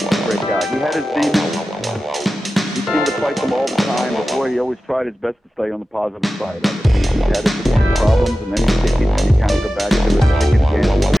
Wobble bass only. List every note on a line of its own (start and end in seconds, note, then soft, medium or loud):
0.00 0.41 E1 loud
0.73 1.32 E1 medium
1.34 1.63 E2 loud
1.65 1.94 G1 loud
1.95 2.24 D2 medium
2.87 3.16 A1 loud
3.18 3.47 C2 medium
3.48 3.64 F1 medium
3.67 4.08 F1 loud
4.09 4.38 D2 loud
6.85 7.14 E1 medium
7.15 7.32 E1 loud
7.65 8.24 E1 loud
8.57 8.98 E1 loud
8.99 9.59 G1 loud
9.91 10.20 E1 medium
10.22 10.81 D2 loud
10.83 11.17 G1 loud